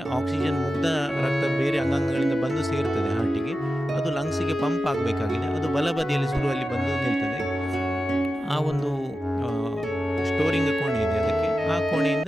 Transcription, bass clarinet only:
\new Staff \with { instrumentName = "Bass clarinet" } { \clef bass \time 7/8 \key fis \dorian \tempo 4 = 86 fis,4. cis4 fis,8 r8 | fis,4. cis4 fis,8 r8 | fis,4. cis4 fis,8 r8 | fis,4. cis4 fis,8 r8 |
fis,4. e,4 fis,8 r8 | }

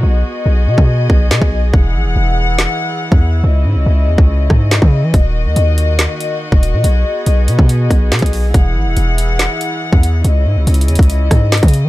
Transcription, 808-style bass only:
\new Staff \with { instrumentName = "808-style bass" } { \clef bass \time 4/4 \key ces \major \tempo 4 = 141 b,,8 r8 b,,8 b,16 b,8. b,,8 b,16 b,,8. | e,,8 gis,,16 e,,16 e,,4~ e,,16 r4 e,8. | des,8 aes,16 des,16 des,8 fes,16 des,8. aes,8. des8 fes16 | ees,,8. ees,16 ees,4~ ees,16 r4 ees,,8 bes,16 |
b,,8 r8 b,,8 b,16 b,8. b,,8 b,16 b,,8. | e,,8 gis,,16 e,,16 e,,4~ e,,16 r4 e,8. | des,8 aes,16 des,16 des,8 fes,16 des,8. aes,8. des8 fes16 | }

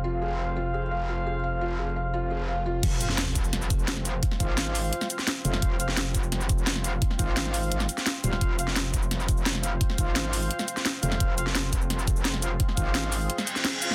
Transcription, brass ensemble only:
\new Staff \with { instrumentName = "Brass ensemble" } { \time 4/4 \key f \minor \tempo 4 = 172 <f' c'' f''>1~ | <f' c'' f''>1 | r8 <f' c'' f''>8 r2 r8 <f' c'' f''>8 | r8 <f' c'' f''>2 <f' c'' f''>8 r8 <f' c'' f''>8~ |
<f' c'' f''>8 <f' c'' f''>8 r2 r8 <f' c'' f''>8 | r8 <f' c'' f''>2 r4 <f' c'' f''>8~ | <f' c'' f''>8 <f' c'' f''>8 r2 r8 <f' c'' f''>8 | r8 <f' c'' f''>2 <f' c'' f''>8 r8 <f' c'' f''>8~ |
<f' c'' f''>8 <f' c'' f''>8 r2 r8 <f' c'' f''>8 | r8 <f' c'' f''>2 r4 <f' c'' f''>8 | }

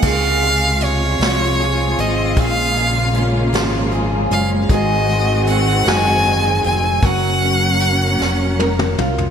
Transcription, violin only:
\new Staff \with { instrumentName = "Violin" } { \time 6/8 \key des \major \tempo 4. = 51 f''4 des''4. ees''8 | f''4 r4. f''8 | ees''4 ges''8 aes''4 aes''8 | ges''2~ ges''8 r8 | }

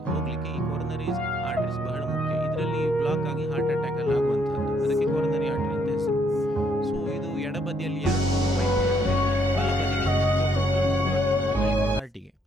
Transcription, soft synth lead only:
\new Staff \with { instrumentName = "Soft synth lead" } { \time 4/4 \key fis \major \tempo 4 = 60 r4 eis''8 dis''8 dis''8 ais'4 ais'8 | gis'4 ais'4 gis'4. r8 | r8 b'8 cis''8 eis''8 dis''8 cis''4. | }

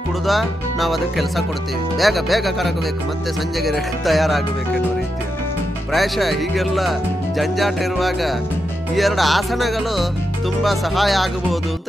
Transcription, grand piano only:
\new Staff \with { instrumentName = "Grand piano" } { \time 4/4 \key e \minor \tempo 4 = 163 <e e' e''>4 <g g' b'>4 <fis fis' a'>8 <fis fis' a'>4 <g g' b'>8~ | <g g' b'>8 <e e' e''>8 <g g' b'>8 <fis fis' a'>4 <fis fis' a'>4 <g g' b'>8 | <e e'>4 <g g'>4 <e' e''>8 <b b'>4 <e' e''>8~ | <e' e''>8 <b b'>4 <e' e''>4 <b b'>4 <e' e''>8 |
<e e'>4 <g g'>4 <e' e''>8 <a a'>4 <e' e''>8~ | <e' e''>8 <c' c''>4 <dis' dis''>4 <a a'>4 <e' e''>8 | <e e'>4 <g g'>4 <e' e''>8 <b b'>4 <f' f''>8~ | <f' f''>8 <d' d''>4 <e' e''>4 <bes bes'>4 <f' f''>8 | }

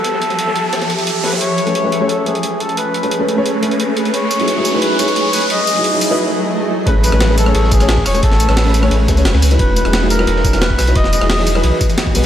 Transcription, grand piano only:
\new Staff \with { instrumentName = "Grand piano" } { \time 4/4 \key a \lydian \tempo 4 = 176 <e' f'>1 | r8. <a cis' gis' b'>8 <a cis' gis' b'>8 <a cis' gis' cis''>8. <a cis' gis' b'>16 r4 r16 | r8. <a cis' gis' b'>8 <a cis' gis' b'>8 <a cis' gis' cis''>8. <a cis' gis' b'>16 r4 r16 | r8. <fis dis' e' gis'>8 <fis dis' e' gis'>8 <fis dis' e' b'>8. <fis dis' e' gis'>16 r4 r16 |
r8. <fis dis' e' gis'>8 <fis dis' e' gis'>8 <fis dis' e' b'>16 r2 | <a cis' gis' b'>8. <a cis' gis' b'>8 <a cis' gis' b'>8 <a cis' gis' cis''>8. <a cis' gis' b'>16 <a cis' gis' cis''>16 r8. <a cis' gis' cis''>16~ | <a cis' gis' cis''>8. <a cis' gis' b'>8 <a cis' gis' b'>8 <a cis' gis' cis''>8. <a cis' gis' b'>16 <a cis' gis' cis''>16 r8. <fis dis' e' b'>16~ | <fis dis' e' b'>8. <fis dis' e' gis'>8 <fis dis' e' gis'>8 <fis dis' e' b'>8. <fis dis' e' gis'>16 <fis dis' e' b'>16 r8. <fis dis' e' b'>16~ |
<fis dis' e' b'>8. <fis dis' e' gis'>8 <fis dis' e' gis'>8 <fis dis' e' b'>8. r4 <g b fis' b'>8 | }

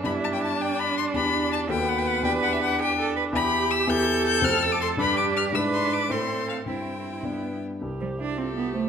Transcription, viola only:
\new Staff \with { instrumentName = "Viola" } { \time 6/8 \key e \minor \tempo 4. = 108 d'2.~ | d'4. b4. | d'2. | \key c \major g'2. |
a'4. d'4. | d'4. c'4. | c'4. b4 r8 | g'4. g'4. | }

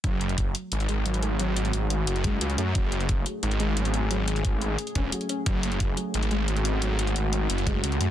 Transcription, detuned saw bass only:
\new Staff \with { instrumentName = "Detuned saw bass" } { \clef bass \time 4/4 \key fis \minor \tempo 4 = 177 fis,,4. r8 gis,,2~ | gis,,2 fis,,4 cis,8 fis,8 | fis,,4. r8 gis,,2~ | gis,,2 r8 e,,8 r4 |
fis,,4. r8 gis,,2~ | gis,,2 fis,,4 cis,8 fis,8 | }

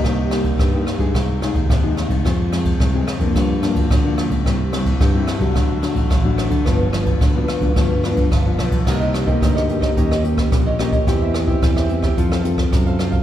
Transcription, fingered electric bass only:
\new Staff \with { instrumentName = "Fingered electric bass" } { \clef bass \time 4/4 \key c \minor \tempo 4 = 109 c,4 g,8 r16 g,16 c,8. ees,16 ees,8. c,16 | f,4 c,8 r16 f,16 g,8. d,16 d,8. des,16 | c,4 g,8 r16 c,16 d,8. a,,16 a,,8. d16 | g,,4 d,8 r16 d,16 d,8. d,16 g,,8 b,,8 |
c,4 d,4 ees,4 bes,,4 | e,4 e,4 f,4 fis,4 | }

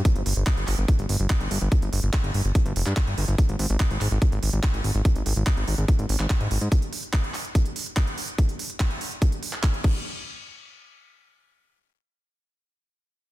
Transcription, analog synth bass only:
\new Staff \with { instrumentName = "Analog synth bass" } { \clef bass \time 4/4 \key aes \lydian \tempo 4 = 144 r16 g,,16 g,,16 g,,16 r16 g,,16 g,,16 g,,16 r16 g,,16 g,,16 g,,16 r16 g,,16 g,,16 g,,16 | r16 g,,16 g,,16 g,,16 r16 g,,16 g,,16 g,,16 r16 g,,16 f,,16 g,16 r16 g,,16 g,,16 g,,16 | r16 aes,,16 aes,,16 aes,,16 r16 aes,,16 aes,,16 aes,,16 r16 aes,,16 aes,,16 aes,,16 r16 aes,,16 aes,,16 aes,,16 | r16 aes,,16 aes,,16 aes,,16 r16 aes,,16 aes,,16 aes,,16 r16 aes,,16 aes,,16 aes,,16 r16 aes,16 aes,,16 aes,16 |
r1 | r1 | r1 | r1 | }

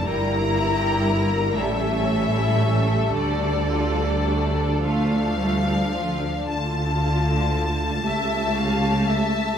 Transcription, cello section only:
\new Staff \with { instrumentName = "Cello section" } { \clef bass \time 6/8 \key d \minor \tempo 4. = 38 g,4. a,4. | d4. a8 g8 f8 | d4. cis4. | }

